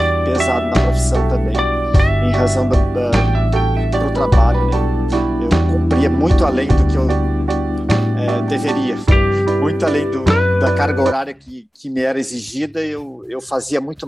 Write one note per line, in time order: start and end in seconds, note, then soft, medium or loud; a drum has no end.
0.00 0.72 E2 medium
0.00 4.28 G3 medium
0.00 4.28 B3 medium
0.00 4.28 D4 medium
0.00 4.28 E4 medium
0.00 0.26 F#4 soft
0.00 0.26 G4 soft
0.00 0.27 D5 medium
0.00 0.39 D5 medium
0.35 0.65 F#4 soft
0.35 0.66 G4 soft
0.35 0.66 D5 medium
0.35 closed hi-hat medium
0.40 1.58 E5 medium
0.75 1.91 B1 medium
0.75 1.05 F#4 soft
0.75 1.05 G4 soft
0.75 1.05 D5 medium
0.75 snare loud
0.75 closed hi-hat medium
1.15 1.45 F#4 medium
1.15 1.45 G4 soft
1.15 1.45 A4 medium
1.15 closed hi-hat medium
1.54 1.84 F#4 soft
1.54 1.84 G4 soft
1.54 1.85 D5 medium
1.54 closed hi-hat medium
1.59 1.97 D5 medium
1.94 3.10 G1 medium
1.94 2.24 F#4 medium
1.94 2.24 G4 soft
1.94 2.25 D5 medium
1.94 kick loud
1.94 closed hi-hat medium
2.00 2.82 E5 medium
2.33 2.63 F#4 medium
2.33 2.64 G4 soft
2.33 2.64 D5 medium
2.33 closed hi-hat medium
2.72 3.03 F#4 soft
2.72 3.03 G4 soft
2.72 3.03 D5 medium
2.72 kick medium
2.72 closed hi-hat medium
3.13 4.28 A1 medium
3.13 3.43 F#4 medium
3.13 3.43 G4 medium
3.13 3.43 D5 medium
3.13 3.33 G5 medium
3.13 snare loud
3.13 closed hi-hat medium
3.35 3.53 E5 medium
3.52 3.83 F#4 medium
3.52 3.83 G4 medium
3.52 3.83 A4 medium
3.52 3.74 G5 medium
3.52 closed hi-hat medium
3.77 3.94 E5 medium
3.92 4.22 F#4 medium
3.92 4.23 G4 medium
3.92 4.23 D5 medium
3.92 4.13 D5 medium
3.92 closed hi-hat medium
4.16 4.33 B4 medium
4.31 5.48 B1 medium
4.31 9.03 G3 medium
4.31 9.03 B3 medium
4.31 9.03 D4 medium
4.31 9.03 E4 medium
4.31 4.62 F#4 medium
4.31 4.62 G4 medium
4.31 4.62 D5 medium
4.31 4.53 D5 medium
4.31 kick medium
4.31 closed hi-hat medium
4.54 4.72 B4 medium
4.72 5.02 F#4 medium
4.72 5.02 G4 soft
4.72 5.11 A4 medium
4.72 5.02 D5 medium
4.72 closed hi-hat medium
5.12 7.46 E4 medium
5.12 5.42 F#4 medium
5.12 5.42 G4 medium
5.12 5.42 D5 medium
5.12 snare soft
5.12 closed hi-hat medium
5.51 6.67 E2 medium
5.51 5.81 F#4 medium
5.51 5.81 G4 soft
5.51 5.81 D5 medium
5.51 snare medium
5.51 closed hi-hat medium
5.91 6.20 F#4 medium
5.91 6.21 G4 medium
5.91 6.21 D5 medium
5.91 closed hi-hat medium
6.29 6.60 F#4 medium
6.29 6.60 G4 medium
6.29 6.60 D5 medium
6.29 kick medium
6.29 closed hi-hat medium
6.69 7.86 D2 medium
6.69 6.99 F#4 medium
6.69 6.99 G4 medium
6.69 7.00 D5 medium
6.69 kick loud
6.69 closed hi-hat medium
7.09 7.39 F#4 medium
7.09 7.39 G4 medium
7.09 7.39 D5 medium
7.09 closed hi-hat medium
7.48 7.78 F#4 medium
7.48 7.78 G4 medium
7.48 7.79 D5 medium
7.48 closed hi-hat medium
7.89 9.04 A2 medium
7.89 8.18 F#4 medium
7.89 8.19 G4 medium
7.89 8.19 D5 medium
7.89 snare loud
7.89 closed hi-hat medium
8.28 8.58 F#4 medium
8.28 8.58 G4 soft
8.28 8.58 D5 medium
8.28 8.46 E5 soft
8.28 closed hi-hat soft
8.48 8.66 G5 medium
8.67 8.97 F#4 medium
8.67 8.98 G4 medium
8.67 8.98 D5 medium
8.67 9.05 A5 soft
8.67 closed hi-hat medium
9.07 10.23 G2 medium
9.07 9.48 C#3 medium
9.07 9.48 F3 medium
9.07 9.48 G3 medium
9.07 9.47 C4 medium
9.07 9.37 E4 medium
9.07 9.38 B4 medium
9.07 9.38 D5 medium
9.07 kick loud
9.07 closed hi-hat medium
9.12 10.32 G4 medium
9.47 11.13 C4 medium
9.47 9.77 E4 soft
9.47 11.13 E4 medium
9.47 11.13 G4 medium
9.47 9.77 B4 soft
9.47 9.77 D5 soft
9.47 closed hi-hat medium
9.87 10.16 E4 soft
9.87 10.16 B4 soft
9.87 10.17 D5 medium
9.87 closed hi-hat medium
10.26 11.13 F#2 medium
10.26 10.56 E4 soft
10.26 10.56 B4 soft
10.26 10.56 D5 medium
10.26 snare loud
10.26 closed hi-hat medium
10.30 11.13 B4 medium
10.66 10.96 E4 soft
10.66 10.96 B4 soft
10.66 10.96 D5 medium
10.66 closed hi-hat medium
11.05 11.13 E4 soft
11.05 11.13 B4 soft
11.05 11.13 D5 medium
11.05 closed hi-hat medium